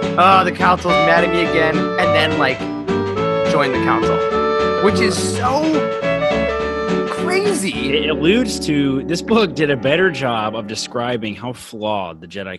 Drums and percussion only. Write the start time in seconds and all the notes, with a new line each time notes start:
0.02 snare, hi-hat pedal
0.20 snare
0.31 brush sweep, snare
0.59 snare, hi-hat pedal
0.77 snare
0.88 brush sweep, snare
1.17 snare, hi-hat pedal
1.34 snare
1.45 brush sweep, snare
1.73 snare, hi-hat pedal
2.02 brush sweep, snare
2.31 snare, hi-hat pedal
2.49 snare
2.59 brush sweep, snare
2.88 snare, hi-hat pedal
3.06 snare
3.16 brush sweep, snare
3.45 snare, hi-hat pedal
3.63 snare
3.74 brush sweep, snare
4.02 snare, hi-hat pedal
4.20 snare
4.31 brush sweep, snare
4.59 snare, hi-hat pedal
4.88 brush sweep, snare
5.16 snare, hi-hat pedal
5.34 snare
5.45 brush sweep, kick, snare, crash
5.62 snare
5.73 snare, hi-hat pedal
5.91 snare
6.02 brush sweep, snare
6.30 snare, hi-hat pedal
6.49 snare
6.59 brush sweep, snare
6.88 snare, hi-hat pedal
7.06 snare
7.17 brush sweep, snare
7.45 snare, hi-hat pedal
7.74 kick, crash
7.92 cymbal swell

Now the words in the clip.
Oh, the council's mad at me again, and then like join the council, which is so crazy. It alludes to this book did a better job of describing how flawed the Jedi